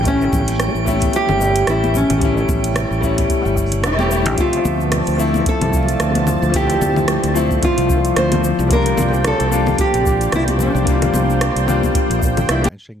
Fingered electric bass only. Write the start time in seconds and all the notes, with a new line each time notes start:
Already playing: A1
0.32 A1
0.74 A1
1.29 G1
1.67 A1
2.10 A1
2.49 A1
2.91 A1
3.45 G1
3.84 E1
4.26 A1
4.65 D2
5.07 D2
5.61 C2
6.00 D2
6.42 D2
6.81 D2
7.23 D2
7.78 C2
8.16 D2
8.59 C2
8.98 C2
9.40 C2
9.94 A#1
10.32 C2
10.75 C2
11.14 C2
11.56 C2
12.10 A#1
12.49 C2